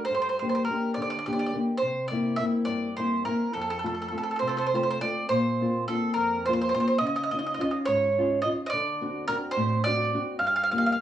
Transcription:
0.05 C5
0.10 G2
0.15 C5
0.22 C5
0.29 C5
0.39 A#3 D4 G4 C5
0.49 C5
0.55 C5
0.65 A#4
0.70 A#3 D4 G4
0.94 D3 D5
1.02 D5
1.10 D5
1.19 D5
1.26 A#3 D4 G4 D5
1.33 D5
1.39 D5
1.46 D5
1.53 A#3 D4 G4
1.78 C5
1.82 C3
2.08 A#3 D5
2.12 C4 E4
2.36 A#3 C4 E5
2.41 E4
2.65 G2 D5
2.96 A#3 C4 E4 C5
3.25 A#3 C4 E4 A#4
3.53 F2 A4
3.61 A4
3.70 A4
3.79 A4
3.83 A3 C4 F4 A4
3.94 A4
4.02 A4
4.08 A3 C4 F4 A4
4.18 A4
4.23 A4
4.31 A4
4.36 A4 C5
4.42 C3
4.47 A4 C5
4.57 A4 C5
4.66 C5
4.73 A3 C4 F4 C5
4.83 C5
4.90 C5
5.01 A3 C4 F4 D5
5.29 A#2 C5
5.61 A#3 C4 F4
5.88 A#3 C4 F4 A4
6.14 F2 A#4
6.45 A#3 C4 F4 C5
6.53 C5
6.61 C5
6.69 C5
6.74 A#3 C4 F4 C5
6.80 C5
6.87 C5
6.98 C#3 D#5
7.07 D#5
7.16 D#5
7.24 D#5
7.32 C#4 D#4 F4 D#5
7.39 D#5
7.47 D#5
7.55 D#5
7.59 C#4 D#4 F4 D#5
7.71 D#5
7.86 G#2 C#5
8.18 C#4 D#4 F4
8.42 C#4 D#4 F4 D#5
8.66 D5 D#5
8.73 D3
9.01 C4 D4 F#4
9.28 C4 D4 F#4 A#4
9.51 C5
9.57 A2
9.84 C4 D4 F#4 D5
10.14 C4 D4 F#4
10.39 G2 F5
10.47 F5
10.56 F5
10.64 F5
10.72 A#3 F4 G4 F5
10.78 F5
10.86 F5
10.92 F5

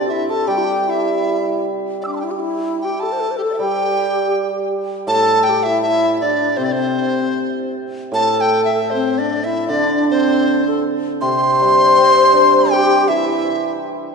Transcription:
Already playing: C3
0.07 E4 G4 E5
0.29 A4 A5
0.47 G3 G4 G5
0.58 E4
0.64 G4
0.88 E4 E5
2.02 D5 E6
2.06 D4 D6
2.13 A5 C6
2.20 E4 G5
2.31 G4
2.39 E4
2.81 G4 G5
3.00 A4 A5
3.12 C5
3.20 A4
3.31 C5
3.37 G4 A4
3.44 A4
3.50 D5
3.54 A4 E5
3.58 G3 G5
3.63 G4
5.07 A2 A5
5.12 A4
5.43 G5
5.49 G4
5.62 E4 G4 E5
5.82 E4 E5
6.17 E4 D5
6.22 D4
6.57 C3 C4 C5
6.64 D5
6.72 C4 C5
8.12 A2 A5
8.16 A4
8.41 G5
8.65 E5
8.90 C4 C5
9.18 D4 D5
9.44 E4 E5
9.68 D3 D4 D5
10.10 C4 C5
10.66 A4
11.20 C3 C5 C6
11.61 G3
11.98 C4
12.33 D4
12.71 G4 G5
13.08 E3 E4 E5

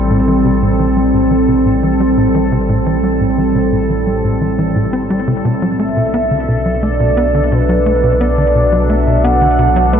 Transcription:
Already playing: A1 A2 G3 C4 A4
0.10 A2
0.28 E3
0.45 C3
0.62 A2
0.79 E3
0.97 G3
1.14 A2
1.31 E3
1.48 C3
1.66 A2
1.83 E3
2.00 G3
2.17 A2
2.35 E3
2.52 C3
2.69 A2
2.86 E3
3.04 G3
3.21 A2
3.38 E3
3.55 C3
3.72 A2
3.90 E3
4.07 G3
4.24 A2
4.41 E3
4.59 E3
4.76 A2
4.93 C4
5.10 G3
5.28 C3
5.45 B1 B2
5.62 F#3
5.79 A3 D4 E5
5.97 B2
6.14 B3
6.31 D3
6.42 F#3
6.48 B2
6.66 F#3
6.83 A3 D5
7.00 B2
7.17 B3
7.35 D3
7.52 B2 B4
7.69 F#3
7.86 A3
8.03 B2
8.21 B3 D5
8.38 D3
8.55 B2
8.72 F#3
8.89 A3 E5
9.07 B2
9.24 B3 F#5
9.42 D3
9.59 B2
9.76 F#3
9.93 A3 B4

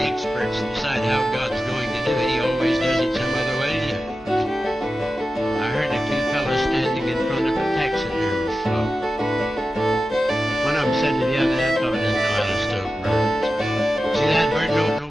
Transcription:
Already playing: F#4
0.04 D3 A3 D4 F#4
0.22 D3 A3 D4 F#4 A4
0.40 D2 A2 D3 A3 D4 F#4 B4
0.59 D3 A3 D4 F#4
0.77 D3 A3 D4 F#4 A4
0.94 D2 A2 D3 A3 D4 F#4 A4
1.14 D3 A3 D4 F#4
1.32 D3 A3 D4 F#4 C5
1.50 D2 A2 D3 A3 D4 F#4 D5
1.69 D3 A3 D4 F#4
1.87 D3 A3 D4 F#4
2.05 C3 E3 A3 C4 E4 A4
2.24 A3 C4 E4
2.42 E3 A3 C4 E4 C5
2.60 C3 E3 A3 C4 E4 D5
2.78 E3 A3 C4 E4 E5
2.97 A3 C4 E4 C5
3.14 D2 A2 D3 A3 B3 F#4 D5
3.34 D3 A3 B3 F#4
3.51 D3 A3 B3 F#4
3.69 D2 A2 D3 A3 B3 F#4
3.89 D3 A3 B3 F#4
4.07 D3 A3 B3 F#4
4.25 D2 A2 D3 A3 D4 F#4
4.45 D3 A3 D4 F#4 G4
4.62 D3 A3 D4 F#4 A4
4.81 D2 A2 D3 A3 D4 F#4 B4
4.99 D3 A3 D4 F#4
5.17 D3 A3 D4 F#4 A4
5.35 D2 A2 D3 A3 D4 F#4 A4
5.55 D3 A3 D4 F#4
5.72 D3 A3 D4 F#4 C5
5.89 D2 A2 D3 A3 D4 F#4 D5
6.09 D3 A3 D4 F#4
6.27 D3 A3 D4 F#4
6.44 C3 E3 A3 C4 E4 G4
6.64 A3 C4 E4
6.81 E3 A3 C4 E4 A4
6.99 C3 E3 A3 C4 E4 B4
7.14 B4
7.18 E3 A3 C4 E4
7.25 B4
7.36 A3 C4 E4 A4
7.55 E3 G3 B3 G4
7.74 G3 B3 G4
7.91 E3 G3 B3 G4 B4
8.10 E3 G3 B3 G4 B4
8.29 E3 G3 B3 G4
8.46 G3 B3 G4 A4
8.64 D2 A2 D3 A3 D4 F#4
8.83 D3 A3 D4 F#4
9.00 D3 A3 D4 F#4 A4
9.19 D2 A2 D3 A3 D4 F#4 B4
9.39 D3 A3 D4 F#4
9.56 D3 A3 D4 F#4 A4
9.74 D2 A2 D3 A3 D4 F#4 A4
9.93 D3 A3 D4 F#4
10.11 D3 A3 D4 F#4 C5
10.29 D2 A2 D3 A3 D4 F#4 D5
10.48 D3 A3 D4 F#4
10.66 D3 A3 D4 F#4
10.83 C3 E3 A3 C4 E4 A4
11.03 A3 C4 E4
11.20 E3 A3 C4 E4 C5
11.38 C3 E3 A3 C4 E4 D5
11.58 E3 A3 C4 E4 E5
11.75 A3 C4 E4 C5
11.93 D2 A2 D3 A3 B3 F#4 D5
12.13 D3 A3 B3 F#4 E5
12.18 D5
12.30 D3 A3 B3 F#4
12.38 C5 D5
12.49 D2 A2 D3 A3 B3 F#4
12.67 D3 A3 B3 F#4
12.85 D3 A3 B3 F#4
13.03 D2 A2 D3 A3 D4 F#4 A4
13.22 D3 A3 D4 F#4
13.40 D3 A3 D4 F#4 C5
13.49 D3 A3 D4 F#4
13.58 D2 A2 D3 A3 D4 F#4 D5
13.77 D3 A3 D4 F#4
13.95 D3 A3 D4 F#4 C5
14.03 D3 A3 D4 F#4
14.13 D2 A2 D3 A3 D4 F#4 A4
14.32 D3 A3 D4 F#4
14.50 D3 A3 D4 F#4 B4
14.59 D3 A3 D4 F#4
14.67 D2 A2 D3 A3 D4 F#4 A4
14.86 D3 A3 D4 F#4

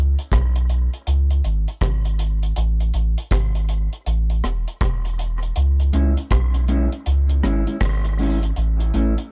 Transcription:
Already playing: C#2
0.19 closed hi-hat
0.32 B1, kick, cross-stick, closed hi-hat
0.56 closed hi-hat
0.69 closed hi-hat
0.93 closed hi-hat
1.07 C#2, closed hi-hat
1.30 closed hi-hat
1.44 G#1, closed hi-hat
1.68 closed hi-hat
1.81 G#1, kick, cross-stick, closed hi-hat
2.05 closed hi-hat
2.19 closed hi-hat
2.43 closed hi-hat
2.56 A1, closed hi-hat
2.80 closed hi-hat
2.94 A1, closed hi-hat
3.18 closed hi-hat
3.31 G#1, kick, cross-stick, closed hi-hat
3.55 closed hi-hat
3.69 closed hi-hat
3.93 closed hi-hat
4.06 A1, closed hi-hat
4.30 closed hi-hat
4.44 E1, cross-stick, closed hi-hat
4.68 closed hi-hat
4.81 E1, kick, cross-stick, closed hi-hat
5.05 closed hi-hat
5.19 closed hi-hat
5.43 closed hi-hat
5.56 C#2, closed hi-hat
5.80 closed hi-hat
5.93 C#2 G#3 C#4 E4, closed hi-hat
6.17 closed hi-hat
6.31 B1, kick, cross-stick, closed hi-hat
6.54 muted clean electric guitar stroke, closed hi-hat
6.68 G#3 C#4 E4, closed hi-hat
6.92 closed hi-hat
7.06 C#2, closed hi-hat
7.29 closed hi-hat
7.43 G#1 G#3 C#4 E4, cross-stick, closed hi-hat
7.67 G#3 C#4 E4, closed hi-hat
7.80 G#1, kick, cross-stick, closed hi-hat
8.05 muted clean electric guitar stroke, closed hi-hat
8.19 G#3 C#4 E4, open hi-hat
8.43 closed hi-hat
8.56 A1, closed hi-hat
8.80 closed hi-hat
8.94 A1 A3 C#4 E4, closed hi-hat
9.18 closed hi-hat

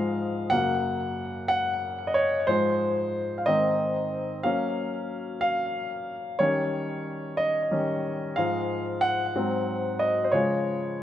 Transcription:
Already playing: G#2 F3 G#3 D#5 F5
0.50 F#2 C#3 A#3 F#5
1.48 F#5
2.07 D#5
2.14 C#5
2.47 G#2 F3 G#3 C5
3.38 F5
3.46 G#2 D#3 C4 D#5
4.43 F#3 A#3 C#4 F5
5.41 F5
6.39 D#3 G3 C#4 C#5
7.37 D#5
7.71 D#3 G3 C#4
8.36 G#2 F3 G#3 F5
9.01 F#5
9.36 G#2 F#3 C4
9.99 D#5
10.24 C5
10.32 C#3 F3 G#3 C#5

